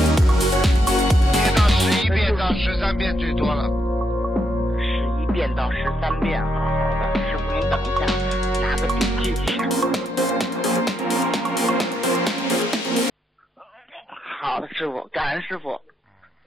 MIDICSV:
0, 0, Header, 1, 8, 480
1, 0, Start_track
1, 0, Key_signature, -5, "minor"
1, 0, Tempo, 465116
1, 180, Time_signature, 4, 2, 24, 8
1, 13518, End_track
2, 0, Start_track
2, 0, Title_t, "String section"
2, 0, Program_c, 0, 48
2, 0, Note_on_c, 0, 51, 84
2, 0, Note_on_c, 0, 61, 80
2, 0, Note_on_c, 0, 67, 77
2, 0, Note_on_c, 0, 75, 92
2, 160, Note_off_c, 0, 51, 0
2, 160, Note_off_c, 0, 67, 0
2, 161, Note_off_c, 0, 75, 0
2, 181, Note_on_c, 0, 54, 81
2, 181, Note_on_c, 0, 70, 79
2, 181, Note_on_c, 0, 78, 96
2, 2061, Note_off_c, 0, 61, 0
2, 2081, Note_off_c, 0, 54, 0
2, 2081, Note_off_c, 0, 70, 0
2, 2081, Note_off_c, 0, 78, 0
2, 2098, Note_on_c, 0, 65, 70
2, 2099, Note_on_c, 0, 58, 77
2, 2099, Note_on_c, 0, 72, 71
2, 2099, Note_on_c, 0, 73, 85
2, 5901, Note_off_c, 0, 58, 0
2, 5901, Note_off_c, 0, 65, 0
2, 5901, Note_off_c, 0, 72, 0
2, 5901, Note_off_c, 0, 73, 0
2, 5939, Note_on_c, 0, 73, 89
2, 5940, Note_on_c, 0, 51, 81
2, 5940, Note_on_c, 0, 63, 72
2, 5940, Note_on_c, 0, 67, 71
2, 7841, Note_off_c, 0, 51, 0
2, 7841, Note_off_c, 0, 63, 0
2, 7841, Note_off_c, 0, 67, 0
2, 7860, Note_on_c, 0, 54, 82
2, 7860, Note_on_c, 0, 66, 75
2, 7860, Note_on_c, 0, 70, 75
2, 9741, Note_off_c, 0, 73, 0
2, 9760, Note_off_c, 0, 66, 0
2, 9761, Note_off_c, 0, 54, 0
2, 9761, Note_off_c, 0, 70, 0
2, 9779, Note_on_c, 0, 58, 81
2, 9779, Note_on_c, 0, 65, 72
2, 9779, Note_on_c, 0, 72, 74
2, 11680, Note_off_c, 0, 72, 0
2, 11699, Note_on_c, 0, 70, 74
2, 13518, Note_off_c, 0, 58, 0
2, 13518, Note_off_c, 0, 65, 0
2, 13518, Note_off_c, 0, 70, 0
2, 13518, End_track
3, 0, Start_track
3, 0, Title_t, "Supersaw synth"
3, 0, Program_c, 1, 81
3, 0, Note_on_c, 1, 55, 75
3, 0, Note_on_c, 1, 58, 69
3, 0, Note_on_c, 1, 61, 68
3, 0, Note_on_c, 1, 63, 68
3, 0, Note_on_c, 1, 70, 81
3, 150, Note_off_c, 1, 55, 0
3, 150, Note_off_c, 1, 70, 0
3, 151, Note_off_c, 1, 58, 0
3, 151, Note_off_c, 1, 61, 0
3, 151, Note_off_c, 1, 63, 0
3, 178, Note_on_c, 1, 61, 81
3, 179, Note_on_c, 1, 66, 79
3, 179, Note_on_c, 1, 70, 90
3, 510, Note_off_c, 1, 61, 0
3, 510, Note_off_c, 1, 66, 0
3, 510, Note_off_c, 1, 70, 0
3, 539, Note_on_c, 1, 61, 92
3, 539, Note_on_c, 1, 66, 81
3, 539, Note_on_c, 1, 73, 98
3, 774, Note_off_c, 1, 61, 0
3, 774, Note_off_c, 1, 66, 0
3, 774, Note_off_c, 1, 73, 0
3, 899, Note_on_c, 1, 61, 76
3, 899, Note_on_c, 1, 66, 70
3, 899, Note_on_c, 1, 73, 85
3, 1350, Note_off_c, 1, 61, 0
3, 1350, Note_off_c, 1, 73, 0
3, 1351, Note_off_c, 1, 66, 0
3, 1379, Note_on_c, 1, 61, 89
3, 1379, Note_on_c, 1, 66, 79
3, 1379, Note_on_c, 1, 68, 97
3, 1526, Note_off_c, 1, 61, 0
3, 1526, Note_off_c, 1, 66, 0
3, 1526, Note_off_c, 1, 68, 0
3, 1739, Note_on_c, 1, 61, 73
3, 1739, Note_on_c, 1, 66, 67
3, 1740, Note_on_c, 1, 70, 81
3, 2071, Note_off_c, 1, 61, 0
3, 2071, Note_off_c, 1, 66, 0
3, 2071, Note_off_c, 1, 70, 0
3, 9779, Note_on_c, 1, 53, 83
3, 9779, Note_on_c, 1, 58, 74
3, 9779, Note_on_c, 1, 60, 74
3, 9779, Note_on_c, 1, 61, 76
3, 9779, Note_on_c, 1, 70, 93
3, 10111, Note_off_c, 1, 53, 0
3, 10111, Note_off_c, 1, 58, 0
3, 10111, Note_off_c, 1, 60, 0
3, 10111, Note_off_c, 1, 61, 0
3, 10111, Note_off_c, 1, 70, 0
3, 10138, Note_on_c, 1, 53, 83
3, 10138, Note_on_c, 1, 58, 79
3, 10138, Note_on_c, 1, 60, 77
3, 10138, Note_on_c, 1, 61, 78
3, 10138, Note_on_c, 1, 72, 94
3, 10373, Note_off_c, 1, 53, 0
3, 10373, Note_off_c, 1, 58, 0
3, 10373, Note_off_c, 1, 60, 0
3, 10373, Note_off_c, 1, 61, 0
3, 10373, Note_off_c, 1, 72, 0
3, 10498, Note_on_c, 1, 53, 74
3, 10498, Note_on_c, 1, 58, 70
3, 10498, Note_on_c, 1, 60, 69
3, 10498, Note_on_c, 1, 61, 67
3, 10498, Note_on_c, 1, 72, 84
3, 10950, Note_off_c, 1, 53, 0
3, 10950, Note_off_c, 1, 58, 0
3, 10950, Note_off_c, 1, 60, 0
3, 10950, Note_off_c, 1, 61, 0
3, 10950, Note_off_c, 1, 72, 0
3, 10978, Note_on_c, 1, 53, 86
3, 10978, Note_on_c, 1, 58, 79
3, 10978, Note_on_c, 1, 60, 81
3, 10978, Note_on_c, 1, 61, 79
3, 10978, Note_on_c, 1, 68, 96
3, 11125, Note_off_c, 1, 53, 0
3, 11125, Note_off_c, 1, 58, 0
3, 11125, Note_off_c, 1, 60, 0
3, 11125, Note_off_c, 1, 61, 0
3, 11125, Note_off_c, 1, 68, 0
3, 11337, Note_on_c, 1, 53, 74
3, 11338, Note_on_c, 1, 58, 66
3, 11338, Note_on_c, 1, 60, 68
3, 11338, Note_on_c, 1, 61, 66
3, 11338, Note_on_c, 1, 70, 80
3, 11670, Note_off_c, 1, 53, 0
3, 11670, Note_off_c, 1, 58, 0
3, 11670, Note_off_c, 1, 60, 0
3, 11670, Note_off_c, 1, 61, 0
3, 11670, Note_off_c, 1, 70, 0
3, 11698, Note_on_c, 1, 53, 83
3, 11698, Note_on_c, 1, 60, 79
3, 11699, Note_on_c, 1, 58, 75
3, 11699, Note_on_c, 1, 61, 76
3, 11699, Note_on_c, 1, 70, 90
3, 12030, Note_off_c, 1, 53, 0
3, 12030, Note_off_c, 1, 58, 0
3, 12030, Note_off_c, 1, 60, 0
3, 12030, Note_off_c, 1, 61, 0
3, 12030, Note_off_c, 1, 70, 0
3, 12058, Note_on_c, 1, 53, 86
3, 12058, Note_on_c, 1, 58, 77
3, 12058, Note_on_c, 1, 60, 78
3, 12058, Note_on_c, 1, 61, 81
3, 12058, Note_on_c, 1, 72, 97
3, 12293, Note_off_c, 1, 58, 0
3, 12293, Note_off_c, 1, 60, 0
3, 12293, Note_off_c, 1, 72, 0
3, 12294, Note_off_c, 1, 53, 0
3, 12294, Note_off_c, 1, 61, 0
3, 12419, Note_on_c, 1, 53, 76
3, 12419, Note_on_c, 1, 58, 68
3, 12419, Note_on_c, 1, 60, 71
3, 12419, Note_on_c, 1, 61, 70
3, 12419, Note_on_c, 1, 72, 81
3, 12870, Note_off_c, 1, 53, 0
3, 12870, Note_off_c, 1, 58, 0
3, 12870, Note_off_c, 1, 60, 0
3, 12870, Note_off_c, 1, 61, 0
3, 12870, Note_off_c, 1, 72, 0
3, 12899, Note_on_c, 1, 53, 87
3, 12899, Note_on_c, 1, 58, 79
3, 12899, Note_on_c, 1, 60, 82
3, 12899, Note_on_c, 1, 61, 79
3, 12899, Note_on_c, 1, 68, 95
3, 13046, Note_off_c, 1, 53, 0
3, 13046, Note_off_c, 1, 58, 0
3, 13046, Note_off_c, 1, 60, 0
3, 13046, Note_off_c, 1, 61, 0
3, 13046, Note_off_c, 1, 68, 0
3, 13259, Note_on_c, 1, 53, 74
3, 13259, Note_on_c, 1, 58, 68
3, 13259, Note_on_c, 1, 60, 67
3, 13259, Note_on_c, 1, 61, 65
3, 13259, Note_on_c, 1, 70, 81
3, 13518, Note_off_c, 1, 53, 0
3, 13518, Note_off_c, 1, 58, 0
3, 13518, Note_off_c, 1, 60, 0
3, 13518, Note_off_c, 1, 61, 0
3, 13518, Note_off_c, 1, 70, 0
3, 13518, End_track
4, 0, Start_track
4, 0, Title_t, "Detuned saw bass"
4, 0, Program_c, 2, 39
4, 0, Note_on_c, 2, 39, 97
4, 156, Note_off_c, 2, 39, 0
4, 180, Note_on_c, 2, 30, 101
4, 516, Note_off_c, 2, 30, 0
4, 540, Note_on_c, 2, 30, 99
4, 876, Note_off_c, 2, 30, 0
4, 900, Note_on_c, 2, 30, 97
4, 1356, Note_off_c, 2, 30, 0
4, 1380, Note_on_c, 2, 30, 97
4, 1716, Note_off_c, 2, 30, 0
4, 1739, Note_on_c, 2, 42, 100
4, 2075, Note_off_c, 2, 42, 0
4, 2100, Note_on_c, 2, 34, 89
4, 5916, Note_off_c, 2, 34, 0
4, 5940, Note_on_c, 2, 27, 88
4, 7836, Note_off_c, 2, 27, 0
4, 7859, Note_on_c, 2, 30, 90
4, 9755, Note_off_c, 2, 30, 0
4, 9779, Note_on_c, 2, 34, 95
4, 10115, Note_off_c, 2, 34, 0
4, 10139, Note_on_c, 2, 34, 97
4, 10475, Note_off_c, 2, 34, 0
4, 10499, Note_on_c, 2, 34, 96
4, 10955, Note_off_c, 2, 34, 0
4, 10979, Note_on_c, 2, 34, 98
4, 11316, Note_off_c, 2, 34, 0
4, 11339, Note_on_c, 2, 34, 94
4, 11675, Note_off_c, 2, 34, 0
4, 11699, Note_on_c, 2, 34, 97
4, 12035, Note_off_c, 2, 34, 0
4, 12059, Note_on_c, 2, 34, 96
4, 12395, Note_off_c, 2, 34, 0
4, 12419, Note_on_c, 2, 34, 99
4, 12875, Note_off_c, 2, 34, 0
4, 12899, Note_on_c, 2, 34, 96
4, 13235, Note_off_c, 2, 34, 0
4, 13259, Note_on_c, 2, 34, 96
4, 13518, Note_off_c, 2, 34, 0
4, 13518, End_track
5, 0, Start_track
5, 0, Title_t, "Riser"
5, 0, Program_c, 3, 103
5, 9779, Note_on_c, 3, 60, 82
5, 13518, Note_off_c, 3, 60, 0
5, 13518, End_track
6, 0, Start_track
6, 0, Title_t, "Sub drop"
6, 0, Program_c, 4, 103
6, 2099, Note_on_c, 4, 60, 69
6, 4019, Note_off_c, 4, 60, 0
6, 13518, End_track
7, 0, Start_track
7, 0, Title_t, "Swell"
7, 0, Program_c, 5, 103
7, 8819, Note_on_c, 5, 60, 75
7, 9779, Note_off_c, 5, 60, 0
7, 13518, End_track
8, 0, Start_track
8, 0, Title_t, "Drums"
8, 60, Note_on_c, 9, 42, 54
8, 60, Note_on_c, 9, 82, 47
8, 163, Note_off_c, 9, 42, 0
8, 163, Note_off_c, 9, 82, 0
8, 180, Note_on_c, 9, 36, 117
8, 180, Note_on_c, 9, 42, 81
8, 180, Note_on_c, 9, 51, 65
8, 180, Note_on_c, 9, 82, 35
8, 283, Note_off_c, 9, 36, 0
8, 283, Note_off_c, 9, 42, 0
8, 283, Note_off_c, 9, 51, 0
8, 283, Note_off_c, 9, 82, 0
8, 300, Note_on_c, 9, 42, 39
8, 300, Note_on_c, 9, 76, 67
8, 403, Note_off_c, 9, 42, 0
8, 403, Note_off_c, 9, 76, 0
8, 419, Note_on_c, 9, 46, 107
8, 419, Note_on_c, 9, 82, 85
8, 523, Note_off_c, 9, 46, 0
8, 523, Note_off_c, 9, 82, 0
8, 539, Note_on_c, 9, 42, 54
8, 539, Note_on_c, 9, 82, 45
8, 642, Note_off_c, 9, 42, 0
8, 642, Note_off_c, 9, 82, 0
8, 658, Note_on_c, 9, 38, 119
8, 659, Note_on_c, 9, 36, 119
8, 659, Note_on_c, 9, 42, 82
8, 659, Note_on_c, 9, 51, 65
8, 659, Note_on_c, 9, 82, 35
8, 761, Note_off_c, 9, 38, 0
8, 762, Note_off_c, 9, 42, 0
8, 762, Note_off_c, 9, 51, 0
8, 762, Note_off_c, 9, 82, 0
8, 763, Note_off_c, 9, 36, 0
8, 779, Note_on_c, 9, 42, 39
8, 882, Note_off_c, 9, 42, 0
8, 899, Note_on_c, 9, 46, 108
8, 899, Note_on_c, 9, 76, 65
8, 899, Note_on_c, 9, 82, 85
8, 1002, Note_off_c, 9, 46, 0
8, 1002, Note_off_c, 9, 76, 0
8, 1002, Note_off_c, 9, 82, 0
8, 1019, Note_on_c, 9, 42, 57
8, 1019, Note_on_c, 9, 82, 47
8, 1122, Note_off_c, 9, 42, 0
8, 1122, Note_off_c, 9, 82, 0
8, 1139, Note_on_c, 9, 36, 115
8, 1139, Note_on_c, 9, 42, 89
8, 1139, Note_on_c, 9, 51, 69
8, 1139, Note_on_c, 9, 82, 37
8, 1242, Note_off_c, 9, 36, 0
8, 1242, Note_off_c, 9, 42, 0
8, 1242, Note_off_c, 9, 51, 0
8, 1242, Note_off_c, 9, 82, 0
8, 1258, Note_on_c, 9, 42, 39
8, 1361, Note_off_c, 9, 42, 0
8, 1378, Note_on_c, 9, 38, 62
8, 1378, Note_on_c, 9, 46, 105
8, 1378, Note_on_c, 9, 82, 81
8, 1481, Note_off_c, 9, 38, 0
8, 1481, Note_off_c, 9, 46, 0
8, 1482, Note_off_c, 9, 82, 0
8, 1499, Note_on_c, 9, 38, 64
8, 1499, Note_on_c, 9, 42, 59
8, 1499, Note_on_c, 9, 82, 48
8, 1602, Note_off_c, 9, 38, 0
8, 1602, Note_off_c, 9, 42, 0
8, 1602, Note_off_c, 9, 82, 0
8, 1619, Note_on_c, 9, 36, 114
8, 1619, Note_on_c, 9, 38, 77
8, 1619, Note_on_c, 9, 42, 82
8, 1619, Note_on_c, 9, 51, 69
8, 1619, Note_on_c, 9, 82, 35
8, 1722, Note_off_c, 9, 36, 0
8, 1722, Note_off_c, 9, 38, 0
8, 1722, Note_off_c, 9, 42, 0
8, 1722, Note_off_c, 9, 51, 0
8, 1722, Note_off_c, 9, 82, 0
8, 1739, Note_on_c, 9, 38, 76
8, 1739, Note_on_c, 9, 42, 41
8, 1842, Note_off_c, 9, 38, 0
8, 1842, Note_off_c, 9, 42, 0
8, 1858, Note_on_c, 9, 46, 105
8, 1859, Note_on_c, 9, 82, 85
8, 1962, Note_off_c, 9, 46, 0
8, 1962, Note_off_c, 9, 82, 0
8, 1978, Note_on_c, 9, 38, 87
8, 1978, Note_on_c, 9, 42, 56
8, 1979, Note_on_c, 9, 82, 45
8, 2082, Note_off_c, 9, 38, 0
8, 2082, Note_off_c, 9, 42, 0
8, 2082, Note_off_c, 9, 82, 0
8, 2098, Note_on_c, 9, 42, 77
8, 2201, Note_off_c, 9, 42, 0
8, 2218, Note_on_c, 9, 76, 59
8, 2322, Note_off_c, 9, 76, 0
8, 2338, Note_on_c, 9, 42, 82
8, 2441, Note_off_c, 9, 42, 0
8, 2459, Note_on_c, 9, 42, 49
8, 2459, Note_on_c, 9, 76, 66
8, 2562, Note_off_c, 9, 42, 0
8, 2562, Note_off_c, 9, 76, 0
8, 2577, Note_on_c, 9, 38, 114
8, 2579, Note_on_c, 9, 42, 75
8, 2681, Note_off_c, 9, 38, 0
8, 2682, Note_off_c, 9, 42, 0
8, 2699, Note_on_c, 9, 42, 36
8, 2802, Note_off_c, 9, 42, 0
8, 2819, Note_on_c, 9, 42, 75
8, 2922, Note_off_c, 9, 42, 0
8, 2939, Note_on_c, 9, 42, 53
8, 3042, Note_off_c, 9, 42, 0
8, 3059, Note_on_c, 9, 42, 80
8, 3162, Note_off_c, 9, 42, 0
8, 3299, Note_on_c, 9, 42, 82
8, 3402, Note_off_c, 9, 42, 0
8, 3419, Note_on_c, 9, 42, 54
8, 3522, Note_off_c, 9, 42, 0
8, 3538, Note_on_c, 9, 38, 114
8, 3540, Note_on_c, 9, 42, 76
8, 3641, Note_off_c, 9, 38, 0
8, 3643, Note_off_c, 9, 42, 0
8, 3780, Note_on_c, 9, 42, 79
8, 3883, Note_off_c, 9, 42, 0
8, 3900, Note_on_c, 9, 42, 50
8, 4003, Note_off_c, 9, 42, 0
8, 4019, Note_on_c, 9, 42, 73
8, 4123, Note_off_c, 9, 42, 0
8, 4139, Note_on_c, 9, 42, 37
8, 4139, Note_on_c, 9, 76, 64
8, 4243, Note_off_c, 9, 42, 0
8, 4243, Note_off_c, 9, 76, 0
8, 4260, Note_on_c, 9, 42, 79
8, 4363, Note_off_c, 9, 42, 0
8, 4380, Note_on_c, 9, 42, 49
8, 4380, Note_on_c, 9, 76, 72
8, 4483, Note_off_c, 9, 42, 0
8, 4483, Note_off_c, 9, 76, 0
8, 4498, Note_on_c, 9, 38, 114
8, 4499, Note_on_c, 9, 42, 75
8, 4601, Note_off_c, 9, 38, 0
8, 4603, Note_off_c, 9, 42, 0
8, 4620, Note_on_c, 9, 42, 35
8, 4723, Note_off_c, 9, 42, 0
8, 4740, Note_on_c, 9, 42, 78
8, 4843, Note_off_c, 9, 42, 0
8, 4860, Note_on_c, 9, 42, 52
8, 4963, Note_off_c, 9, 42, 0
8, 4980, Note_on_c, 9, 42, 80
8, 5083, Note_off_c, 9, 42, 0
8, 5220, Note_on_c, 9, 42, 75
8, 5323, Note_off_c, 9, 42, 0
8, 5340, Note_on_c, 9, 42, 52
8, 5443, Note_off_c, 9, 42, 0
8, 5459, Note_on_c, 9, 38, 116
8, 5460, Note_on_c, 9, 42, 77
8, 5562, Note_off_c, 9, 38, 0
8, 5563, Note_off_c, 9, 42, 0
8, 5699, Note_on_c, 9, 42, 73
8, 5803, Note_off_c, 9, 42, 0
8, 5819, Note_on_c, 9, 42, 50
8, 5923, Note_off_c, 9, 42, 0
8, 5939, Note_on_c, 9, 42, 70
8, 6042, Note_off_c, 9, 42, 0
8, 6059, Note_on_c, 9, 42, 36
8, 6059, Note_on_c, 9, 76, 64
8, 6163, Note_off_c, 9, 42, 0
8, 6163, Note_off_c, 9, 76, 0
8, 6179, Note_on_c, 9, 42, 75
8, 6282, Note_off_c, 9, 42, 0
8, 6300, Note_on_c, 9, 42, 48
8, 6300, Note_on_c, 9, 76, 76
8, 6403, Note_off_c, 9, 42, 0
8, 6403, Note_off_c, 9, 76, 0
8, 6418, Note_on_c, 9, 38, 110
8, 6419, Note_on_c, 9, 42, 71
8, 6521, Note_off_c, 9, 38, 0
8, 6522, Note_off_c, 9, 42, 0
8, 6539, Note_on_c, 9, 42, 34
8, 6643, Note_off_c, 9, 42, 0
8, 6659, Note_on_c, 9, 42, 75
8, 6763, Note_off_c, 9, 42, 0
8, 6779, Note_on_c, 9, 42, 52
8, 6882, Note_off_c, 9, 42, 0
8, 6899, Note_on_c, 9, 42, 74
8, 7002, Note_off_c, 9, 42, 0
8, 7140, Note_on_c, 9, 42, 74
8, 7243, Note_off_c, 9, 42, 0
8, 7260, Note_on_c, 9, 42, 50
8, 7363, Note_off_c, 9, 42, 0
8, 7378, Note_on_c, 9, 38, 120
8, 7380, Note_on_c, 9, 42, 74
8, 7481, Note_off_c, 9, 38, 0
8, 7483, Note_off_c, 9, 42, 0
8, 7620, Note_on_c, 9, 42, 74
8, 7723, Note_off_c, 9, 42, 0
8, 7740, Note_on_c, 9, 42, 48
8, 7843, Note_off_c, 9, 42, 0
8, 7860, Note_on_c, 9, 42, 68
8, 7963, Note_off_c, 9, 42, 0
8, 7980, Note_on_c, 9, 42, 35
8, 7980, Note_on_c, 9, 76, 69
8, 8083, Note_off_c, 9, 42, 0
8, 8083, Note_off_c, 9, 76, 0
8, 8100, Note_on_c, 9, 42, 73
8, 8203, Note_off_c, 9, 42, 0
8, 8220, Note_on_c, 9, 42, 46
8, 8220, Note_on_c, 9, 76, 76
8, 8323, Note_off_c, 9, 42, 0
8, 8323, Note_off_c, 9, 76, 0
8, 8338, Note_on_c, 9, 38, 110
8, 8339, Note_on_c, 9, 42, 73
8, 8441, Note_off_c, 9, 38, 0
8, 8442, Note_off_c, 9, 42, 0
8, 8459, Note_on_c, 9, 42, 33
8, 8562, Note_off_c, 9, 42, 0
8, 8580, Note_on_c, 9, 42, 72
8, 8683, Note_off_c, 9, 42, 0
8, 8699, Note_on_c, 9, 42, 51
8, 8803, Note_off_c, 9, 42, 0
8, 8819, Note_on_c, 9, 42, 74
8, 8922, Note_off_c, 9, 42, 0
8, 9059, Note_on_c, 9, 42, 74
8, 9162, Note_off_c, 9, 42, 0
8, 9179, Note_on_c, 9, 42, 50
8, 9179, Note_on_c, 9, 76, 64
8, 9283, Note_off_c, 9, 42, 0
8, 9283, Note_off_c, 9, 76, 0
8, 9298, Note_on_c, 9, 38, 113
8, 9299, Note_on_c, 9, 42, 72
8, 9401, Note_off_c, 9, 38, 0
8, 9402, Note_off_c, 9, 42, 0
8, 9540, Note_on_c, 9, 42, 74
8, 9643, Note_off_c, 9, 42, 0
8, 9659, Note_on_c, 9, 42, 48
8, 9762, Note_off_c, 9, 42, 0
8, 9779, Note_on_c, 9, 36, 116
8, 9779, Note_on_c, 9, 38, 46
8, 9779, Note_on_c, 9, 42, 67
8, 9882, Note_off_c, 9, 36, 0
8, 9882, Note_off_c, 9, 38, 0
8, 9882, Note_off_c, 9, 42, 0
8, 9899, Note_on_c, 9, 42, 42
8, 9899, Note_on_c, 9, 76, 65
8, 10003, Note_off_c, 9, 42, 0
8, 10003, Note_off_c, 9, 76, 0
8, 10019, Note_on_c, 9, 46, 109
8, 10122, Note_off_c, 9, 46, 0
8, 10139, Note_on_c, 9, 42, 39
8, 10139, Note_on_c, 9, 76, 72
8, 10243, Note_off_c, 9, 42, 0
8, 10243, Note_off_c, 9, 76, 0
8, 10259, Note_on_c, 9, 36, 116
8, 10259, Note_on_c, 9, 38, 49
8, 10259, Note_on_c, 9, 42, 65
8, 10362, Note_off_c, 9, 36, 0
8, 10363, Note_off_c, 9, 38, 0
8, 10363, Note_off_c, 9, 42, 0
8, 10380, Note_on_c, 9, 42, 41
8, 10483, Note_off_c, 9, 42, 0
8, 10499, Note_on_c, 9, 46, 105
8, 10602, Note_off_c, 9, 46, 0
8, 10619, Note_on_c, 9, 42, 40
8, 10723, Note_off_c, 9, 42, 0
8, 10739, Note_on_c, 9, 36, 121
8, 10739, Note_on_c, 9, 38, 53
8, 10739, Note_on_c, 9, 42, 69
8, 10842, Note_off_c, 9, 36, 0
8, 10842, Note_off_c, 9, 38, 0
8, 10842, Note_off_c, 9, 42, 0
8, 10859, Note_on_c, 9, 42, 41
8, 10962, Note_off_c, 9, 42, 0
8, 10979, Note_on_c, 9, 46, 106
8, 11082, Note_off_c, 9, 46, 0
8, 11099, Note_on_c, 9, 42, 43
8, 11202, Note_off_c, 9, 42, 0
8, 11219, Note_on_c, 9, 36, 113
8, 11219, Note_on_c, 9, 38, 54
8, 11219, Note_on_c, 9, 42, 65
8, 11322, Note_off_c, 9, 36, 0
8, 11323, Note_off_c, 9, 38, 0
8, 11323, Note_off_c, 9, 42, 0
8, 11340, Note_on_c, 9, 42, 41
8, 11443, Note_off_c, 9, 42, 0
8, 11459, Note_on_c, 9, 46, 104
8, 11562, Note_off_c, 9, 46, 0
8, 11579, Note_on_c, 9, 42, 40
8, 11682, Note_off_c, 9, 42, 0
8, 11699, Note_on_c, 9, 36, 117
8, 11699, Note_on_c, 9, 38, 54
8, 11699, Note_on_c, 9, 42, 61
8, 11802, Note_off_c, 9, 36, 0
8, 11802, Note_off_c, 9, 38, 0
8, 11802, Note_off_c, 9, 42, 0
8, 11819, Note_on_c, 9, 42, 41
8, 11819, Note_on_c, 9, 76, 64
8, 11922, Note_off_c, 9, 42, 0
8, 11922, Note_off_c, 9, 76, 0
8, 11939, Note_on_c, 9, 46, 110
8, 12042, Note_off_c, 9, 46, 0
8, 12059, Note_on_c, 9, 42, 39
8, 12059, Note_on_c, 9, 76, 76
8, 12162, Note_off_c, 9, 42, 0
8, 12162, Note_off_c, 9, 76, 0
8, 12179, Note_on_c, 9, 36, 123
8, 12179, Note_on_c, 9, 38, 59
8, 12179, Note_on_c, 9, 42, 64
8, 12282, Note_off_c, 9, 36, 0
8, 12282, Note_off_c, 9, 38, 0
8, 12282, Note_off_c, 9, 42, 0
8, 12299, Note_on_c, 9, 42, 40
8, 12402, Note_off_c, 9, 42, 0
8, 12419, Note_on_c, 9, 46, 110
8, 12522, Note_off_c, 9, 46, 0
8, 12539, Note_on_c, 9, 42, 41
8, 12642, Note_off_c, 9, 42, 0
8, 12658, Note_on_c, 9, 38, 68
8, 12658, Note_on_c, 9, 42, 70
8, 12659, Note_on_c, 9, 36, 125
8, 12762, Note_off_c, 9, 36, 0
8, 12762, Note_off_c, 9, 38, 0
8, 12762, Note_off_c, 9, 42, 0
8, 12779, Note_on_c, 9, 42, 40
8, 12882, Note_off_c, 9, 42, 0
8, 12898, Note_on_c, 9, 46, 108
8, 13002, Note_off_c, 9, 46, 0
8, 13019, Note_on_c, 9, 42, 40
8, 13122, Note_off_c, 9, 42, 0
8, 13138, Note_on_c, 9, 38, 69
8, 13138, Note_on_c, 9, 42, 67
8, 13139, Note_on_c, 9, 36, 118
8, 13241, Note_off_c, 9, 38, 0
8, 13241, Note_off_c, 9, 42, 0
8, 13242, Note_off_c, 9, 36, 0
8, 13258, Note_on_c, 9, 42, 40
8, 13362, Note_off_c, 9, 42, 0
8, 13379, Note_on_c, 9, 46, 104
8, 13482, Note_off_c, 9, 46, 0
8, 13518, End_track
0, 0, End_of_file